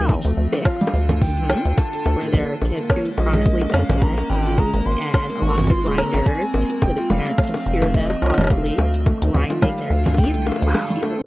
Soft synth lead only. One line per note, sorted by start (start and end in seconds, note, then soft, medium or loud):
0.65 1.17 F5 medium
1.21 1.79 G5 loud
1.78 2.21 A5 loud
2.90 3.02 C#5 medium
3.18 3.75 D#5 loud
3.74 4.04 F5 medium
4.02 4.29 A#5 loud
4.30 4.59 G5 loud
4.58 4.87 A#5 loud
4.86 5.44 C6 loud
5.42 5.72 C#6 loud
5.70 5.99 C6 loud
5.98 6.27 A#5 loud
6.26 6.70 G#5 loud
6.82 7.08 G5 loud
7.10 7.96 F5 loud
7.94 8.52 D#5 loud
8.50 8.94 F5 medium
9.62 10.20 F5 loud
10.18 10.48 G5 loud
10.46 11.02 F5 loud